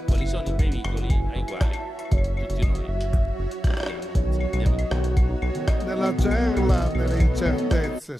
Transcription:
Already playing: E4 B4 F#5
0.08 F#1 F#4 E5, kick, closed hi-hat
0.12 C#5, closed hi-hat
0.15 closed hi-hat
0.18 closed hi-hat, claves
0.27 E5
0.46 F#1, closed hi-hat
0.59 F#5, kick, closed hi-hat, claves
0.72 closed hi-hat
0.85 F#1, cross-stick, claves
0.97 closed hi-hat
1.10 G#5, kick, closed hi-hat, claves
1.35 F#1
1.48 closed hi-hat, claves
1.52 claves
1.57 claves
1.61 A5, kick, cross-stick, closed hi-hat, claves
1.65 claves
1.69 claves
1.73 closed hi-hat, claves
1.99 closed hi-hat, claves
2.05 claves
2.11 F#1 C#5, kick, closed hi-hat, claves
2.18 claves
2.24 closed hi-hat
2.37 claves
2.50 F#1, closed hi-hat
2.62 D#5, kick, closed hi-hat, claves
2.75 closed hi-hat
2.88 F#1 E5
3.01 closed hi-hat
3.13 kick, closed hi-hat
3.39 F#1
3.51 closed hi-hat
3.64 kick, cross-stick, closed hi-hat
3.67 cross-stick
3.70 cross-stick
3.74 cross-stick
3.77 cross-stick, closed hi-hat
3.80 cross-stick
3.83 cross-stick
3.86 cross-stick, claves
4.02 closed hi-hat
4.15 B1 B3 C#5, kick, closed hi-hat
4.28 D#3
4.40 claves
4.53 B1 A4, closed hi-hat, claves
4.66 D#4 D#5, kick, closed hi-hat
4.79 closed hi-hat, claves
4.91 B1 D#3 D#5 F#5, cross-stick
5.04 closed hi-hat
5.17 kick, closed hi-hat, claves
5.29 D#4
5.42 B1, claves
5.55 D#3, closed hi-hat
5.68 D#5, kick, cross-stick, closed hi-hat, claves
5.80 closed hi-hat
5.93 D#4
6.06 closed hi-hat, claves
6.18 B1 D#3 F#5, kick, closed hi-hat
6.31 closed hi-hat, claves
6.56 B1 D#4, closed hi-hat, claves
6.69 D#5, kick, closed hi-hat
6.74 closed hi-hat
6.78 closed hi-hat
6.82 D#3, closed hi-hat
6.86 closed hi-hat
6.91 closed hi-hat
6.95 B1, claves
7.08 closed hi-hat
7.11 closed hi-hat
7.14 closed hi-hat
7.17 kick, closed hi-hat
7.20 D#4 B4, closed hi-hat, claves
7.46 B1 D#3 C#5, claves
7.58 closed hi-hat
7.71 D#5, kick, cross-stick, closed hi-hat
7.84 D#4, closed hi-hat, claves

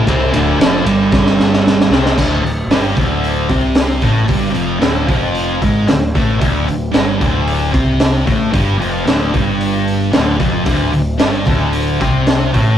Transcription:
0.07 C2 C3 C4, kick, ride
0.32 D1 D2 D3, ride
0.57 F1 F2
0.61 F3, snare, ride
0.85 G1 G2 G3, ride
1.12 kick, snare
1.26 snare
1.40 snare
1.53 snare
1.67 snare
1.81 snare
1.89 C2 C3 C4, snare
2.06 snare
2.16 D1 D2 D3, kick, crash
2.41 D1 D2
2.46 open hi-hat
2.66 G1
2.70 G2 G3, snare, open hi-hat
2.96 D1 D2 D3, kick, open hi-hat
3.24 open hi-hat
3.49 C2 C3 C4, kick, open hi-hat
3.75 snare, open hi-hat
4.01 A1 A2 A3, kick, open hi-hat
4.26 G1 G2 G3, kick, open hi-hat
4.51 F1 F2 F3, open hi-hat
4.79 D1 D2 D3, snare, open hi-hat
5.07 F1 F2 F3, kick, open hi-hat
5.35 open hi-hat
5.62 G#1 G#2 G#3, kick, open hi-hat
5.87 D1 D2, snare, open hi-hat
6.14 A1 A2 A3, kick, open hi-hat
6.39 D1 D2 D3, kick, open hi-hat
6.67 D1 D2, open hi-hat
6.92 G1 G2 G3, snare, open hi-hat
7.19 D1 D2 D3, kick, open hi-hat
7.48 open hi-hat
7.72 C2 C3 C4, kick, open hi-hat
8.00 snare, open hi-hat
8.25 A1 A2 A3, kick, open hi-hat
8.52 G1 G2 G3, kick, open hi-hat
8.78 F1 F2 F3, open hi-hat
9.06 D1 D2 D3, snare, open hi-hat
9.33 G1 G2 G3, kick, open hi-hat
9.61 open hi-hat
9.88 open hi-hat
10.13 D1 D2 D3, snare, open hi-hat
10.37 F1 F2 F3, kick, open hi-hat
10.64 D1 D2 D3, kick, open hi-hat
10.92 D1 D2, open hi-hat
11.18 G1 G2 G3, snare, open hi-hat
11.45 D1 D2 D3, kick, open hi-hat
11.73 open hi-hat
12.01 C2 C3 C4, kick, open hi-hat
12.27 snare, open hi-hat
12.53 A1 A2 A3, kick, open hi-hat

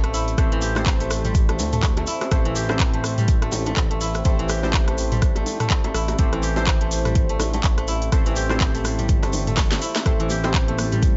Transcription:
Already playing: A1 E3 G3 C4 E4 G4 A4 C5
0.04 A3, cross-stick, closed hi-hat
0.14 E4, open hi-hat, shaker
0.28 closed hi-hat, shaker
0.38 A1 A3 C4 E4 G4 A4 C5, kick, cross-stick, closed hi-hat, shaker
0.52 E3, closed hi-hat
0.61 G4, open hi-hat, shaker
0.75 C4 E4 G4 A4 C5, cross-stick, high bongo, low bongo, shaker
0.86 kick, clap, closed hi-hat, shaker
1.00 A3, closed hi-hat, shaker
1.11 cross-stick, open hi-hat, shaker
1.25 G3, closed hi-hat, mid tom, shaker
1.35 kick, closed hi-hat, shaker
1.49 A3, cross-stick, closed hi-hat, high bongo
1.59 D2, open hi-hat, low bongo, shaker
1.73 A3, closed hi-hat, mid tom, shaker
1.83 kick, cross-stick, clap, closed hi-hat, shaker
1.97 A3, closed hi-hat, high bongo
2.07 E4, open hi-hat, shaker
2.21 cross-stick, closed hi-hat, high bongo, shaker
2.31 A1 A3 C4 E4 G4 A4 C5, kick, cross-stick, closed hi-hat, shaker
2.45 E3, closed hi-hat
2.56 G4, open hi-hat, shaker
2.69 C4 E4 G4 A4 C5, cross-stick, high bongo, low bongo, shaker
2.80 kick, clap, closed hi-hat, shaker
2.94 A3, closed hi-hat
3.04 cross-stick, open hi-hat, shaker
3.18 G3, closed hi-hat, mid tom, shaker
3.28 kick, closed hi-hat, shaker
3.42 A3, cross-stick, closed hi-hat
3.52 A1, open hi-hat, high bongo, low bongo, shaker
3.66 A3, closed hi-hat, low bongo, shaker
3.77 A1, kick, cross-stick, clap, closed hi-hat, shaker
3.91 A3, closed hi-hat
4.01 E4, open hi-hat, shaker
4.14 cross-stick, closed hi-hat, shaker
4.25 A1 A3 C4 E4 G4 A4 C5, kick, closed hi-hat, shaker
4.39 E3, closed hi-hat
4.49 G4, cross-stick, open hi-hat, shaker
4.63 C4 E4 G4 A4 C5, high bongo, low bongo, shaker
4.73 kick, clap, closed hi-hat, shaker
4.88 A3, cross-stick, closed hi-hat
4.98 open hi-hat, shaker
5.12 G3, closed hi-hat, mid tom, shaker
5.22 kick, cross-stick, closed hi-hat, shaker
5.36 A3, closed hi-hat, high bongo
5.46 open hi-hat, low bongo, shaker
5.60 A3, cross-stick, closed hi-hat, mid tom, shaker
5.70 kick, clap, closed hi-hat, shaker
5.84 A3, closed hi-hat, high bongo
5.94 A1 E4, cross-stick, open hi-hat, shaker
6.08 closed hi-hat, high bongo, shaker
6.18 A1 A3 C4 E4 G4 A4 C5, kick, closed hi-hat, shaker
6.33 E3, cross-stick, closed hi-hat
6.43 G4, open hi-hat, shaker
6.56 C4 E4 G4 A4 C5, high bongo, low bongo, shaker
6.67 kick, cross-stick, clap, closed hi-hat, shaker
6.81 A3, closed hi-hat
6.91 open hi-hat, shaker
7.05 G3, cross-stick, closed hi-hat, mid tom, shaker
7.15 kick, closed hi-hat, shaker
7.29 A3, closed hi-hat
7.40 A1, cross-stick, open hi-hat, high bongo, low bongo, shaker
7.54 A3, closed hi-hat, low bongo, shaker
7.64 A1, kick, clap, closed hi-hat, shaker
7.78 A3, cross-stick, closed hi-hat
7.88 E4, open hi-hat, shaker
8.02 closed hi-hat, shaker
8.12 A1 A3 C4 E4 G4 A4 C5, kick, cross-stick, closed hi-hat, shaker
8.26 E3, closed hi-hat, shaker
8.36 G4, open hi-hat, shaker
8.49 C4 E4 G4 A4 C5, cross-stick, high bongo, low bongo, shaker
8.61 kick, clap, closed hi-hat, shaker
8.75 A3, closed hi-hat, shaker
8.84 cross-stick, open hi-hat, low bongo, shaker
8.99 G3, closed hi-hat, mid tom, shaker
9.09 G1, kick, closed hi-hat, shaker
9.23 A3, cross-stick, closed hi-hat, high bongo, shaker
9.33 open hi-hat, high tom, low bongo, shaker
9.47 A3, closed hi-hat, mid tom, high tom, shaker
9.57 kick, cross-stick, snare, clap, closed hi-hat, shaker
9.72 A3, snare, closed hi-hat, high bongo, shaker
9.82 E4, open hi-hat, shaker
9.96 cross-stick, snare, closed hi-hat, high bongo, low bongo, shaker
10.06 A1 A3 C4 E4 G4 A4 C5, kick, cross-stick, closed hi-hat, shaker
10.20 E3, closed hi-hat
10.30 G4, open hi-hat, muted conga, shaker
10.44 C4 E4 G4 A4 C5, cross-stick, high bongo, low bongo, shaker
10.54 kick, clap, closed hi-hat, shaker
10.68 A3, closed hi-hat, high conga
10.78 cross-stick, open hi-hat, muted conga, high conga, shaker
10.92 G3, closed hi-hat, mid tom, shaker
11.02 kick, closed hi-hat, low conga, shaker

